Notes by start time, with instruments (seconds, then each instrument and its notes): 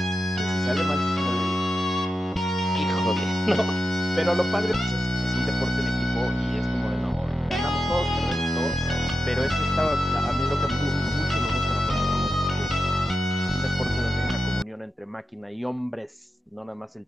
Already playing: fingered electric bass F#2, lead electric guitar G#5
0.38 lead electric guitar F#5
0.77 lead electric guitar E5
1.18 lead electric guitar C#5
2.36 fingered electric bass F#2, lead electric guitar A#4
2.76 lead electric guitar A#4
3.17 lead electric guitar F#5
3.56 lead electric guitar F#5
4.74 fingered electric bass B1, lead electric guitar F#5
7.12 fingered electric bass E1
7.51 fingered electric bass E1, lead electric guitar G#4
7.92 fingered electric bass E1
8.31 fingered electric bass E2, lead electric guitar G#5
8.71 fingered electric bass E1
8.90 lead electric guitar F#5
9.10 fingered electric bass E1, lead electric guitar F#5
9.50 fingered electric bass F#1, lead electric guitar E5
9.91 fingered electric bass F#1
10.31 fingered electric bass F#1
10.70 fingered electric bass F#1, lead electric guitar F#5
11.10 fingered electric bass F#1
11.30 lead electric guitar E5
11.50 fingered electric bass F#1, lead electric guitar E5
11.90 fingered electric bass F#1, lead electric guitar D#5
12.30 fingered electric bass F#1
12.50 lead electric guitar F#5
12.69 fingered electric bass F#1, lead electric guitar E5
13.10 fingered electric bass F#2, lead electric guitar F#5
13.49 fingered electric bass F#1
13.89 fingered electric bass F#1
14.29 fingered electric bass B1, lead electric guitar F#5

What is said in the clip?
que si sale mal, sí es como de, híjole, ¿no? Pero lo padre, pues es, es un deporte en equipo y es como de, no, ganamos todos, perdemos todos, pero es esta, a mí lo que mu mucho me gusta de la Fórmula 1 es, es que es un deporte donde hay una comunión entre máquina y hombres, no nada más el